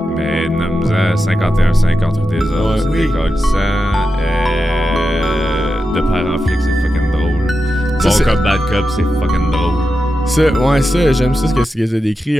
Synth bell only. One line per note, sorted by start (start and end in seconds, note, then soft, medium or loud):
2.41 3.37 E6 loud
3.43 3.94 C#6 loud
3.94 4.45 A5 medium
4.46 4.91 B5 medium
4.96 5.23 C#6 medium
5.23 5.92 E6 medium
6.48 7.51 A6 loud
7.49 8.00 F#6 loud
8.00 8.46 E6 medium
8.51 9.30 D6 loud
9.29 9.52 C#6 medium
9.53 10.26 B5 medium
10.55 11.58 E6 medium
11.57 11.64 C#6 medium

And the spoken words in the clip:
Mais nomme-en 51-50 rue des Hommes, Ouais. c'est Oui. décalissant. Euh, de père en flic, c'est fucking drôle. Ça, bon cop, bad cop, c'est fucking drôle. Ça, ouais, ça, j'aime ça ce que ce que t'as décrit.